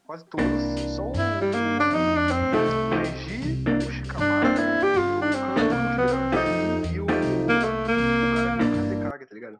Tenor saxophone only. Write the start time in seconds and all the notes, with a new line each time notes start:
1.17 E4
1.41 G3
1.54 A#3
1.80 D4
1.94 D#4
2.16 D4
2.31 C4
2.54 A3
4.20 D4
4.44 C4
4.58 E4
4.83 G4
4.97 F4
5.21 D4
5.35 C4
5.60 A3
5.72 A#3
5.98 B3
6.12 C4
6.36 D#4
7.49 A#3
7.64 A3
7.88 A#3